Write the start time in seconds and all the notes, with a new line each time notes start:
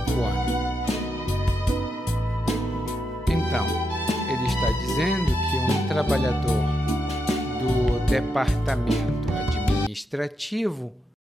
0.06 B1 B2 D#3 A3 B3 D#4 F#4 A4 D#5 A5 B5, closed hi-hat
0.10 F#5
0.47 A3 B3 D#4 F#4 B4, closed hi-hat
0.86 D#3 A3 B3 D#4 F#4 A4 D#5, snare, closed hi-hat
1.26 F#1 A3 B3 F#4, closed hi-hat
1.47 kick, closed hi-hat
1.67 B3 D#4 B4, kick, closed hi-hat
2.07 A1, closed hi-hat
2.46 D#3 A3 B3 D#4 F#4 A4, snare, closed hi-hat
2.86 A3 B3 F#4, closed hi-hat
3.26 E2 B2 E3 F#3 G3 B3 E4 E5 G5, kick, closed hi-hat
3.66 E3 G3 B3 E4 F#4 A4, closed hi-hat
3.91 A5
4.07 E3 G3 B3 E4 F#4 A4, snare, closed hi-hat
4.46 B1 E3 G3 B3 F#4, closed hi-hat
4.51 B5
4.68 kick, closed hi-hat
4.87 G3 E4 G4 B5, closed hi-hat
5.28 E2 A5, kick, closed hi-hat
5.48 closed hi-hat
5.67 G2 E3 G3 B3 E4 F#4 A4 G5, snare, closed hi-hat
5.75 F#5
5.84 G5
6.07 D2 D3 A3 D4 F#4 A4 D5 A5 D6, closed hi-hat
6.31 F#5
6.46 D2 D3 A3 D4 F#4, closed hi-hat
6.87 A3 D4 E4 F#4, closed hi-hat
7.09 snare
7.27 D3 A3 D4 F#4, snare, closed hi-hat
7.67 A1 A3 D4 F#4 C6, closed hi-hat
7.88 kick
8.08 A3 D4 A4, kick, closed hi-hat
8.48 A1, kick, closed hi-hat
8.68 closed hi-hat
8.87 D3 A3 D4 E4 F#4, snare
9.08 high tom
9.27 A3 D4 F#4 F#5, mid tom
9.48 floor tom
9.67 G1 G2 D3 G3 B3 D4 G4 B4 D5 G5 D6, kick, crash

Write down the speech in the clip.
quando. Então, ele está dizendo que um trabalhador do departamento administrativo